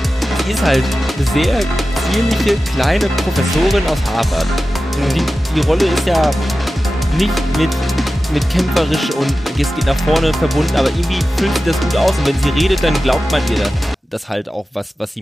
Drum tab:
CC |--------------------------------|--------------------------------|--------------------------------|x-------------------------------|
RD |x---x-xxx-x-x---x---x---x---x-x-|x---x---x---x-xxx---x---x---x---|x---x---x-x-x---x-x-x---x---x-x-|x---x---x---x---x---x---x---x---|
HH |x---x---x---o---x---x---x---o---|x---x---x---o---x---x---x---o---|x---x---x---o---x---x---x---o---|x---x---x---o---x---x---x---o---|
SD |----o-ooo-----o---o---o-o-o-----|--o-----o---o-oo----o-o-o-----o-|----o---o-------o-o-----o-o-o-o-|--o-----o---------o---o-o-----o-|
BD |o-------------------------o-----|o-------------------------o-----|o-------------------o-----o-----|o-------------------------o-----|

CC |--------------------------------|--------------------------------|--------------------------------|--------------------------------|
RD |x---x-xxx-x-x---x---x---x---x-x-|x---x---x---x---x---x---x---x---|x---x---x-x-x-x-x-x-x-x-x-x-x-x-|x---x---x---x---x---x---x---x---|
HH |x---x---x---o---x---x---x---o---|x---x---x---o---x---x---x---o---|x---x---x---o---x---x---x---o---|x---x---x---o---x---x---x---o---|
SD |----o-ooo-----o---o---o-o-o-----|--o-----o---------o---o-o-----o-|----o---o---o-o---o-----o-o-----|--o-----o---------o---o-o-----o-|
BD |o-------------------------o-----|o-------------------------o-----|o-------------------o-----o-----|o-------------------------o-----|

CC |--------------------------------|--------------------------------|
RD |x---x-xxx-x-x---x---x---x---x-x-|x---x---x---x---x---x---x---x-x-|
HH |x---x---x---o---x---x---x---o---|x---x---x---o---x---x---x---o---|
SD |----o-ooo-----o---o---o-o-o-----|--o-----o---------o---o-o-o-o---|
BD |o-------------------------o-----|o-------------------------o-----|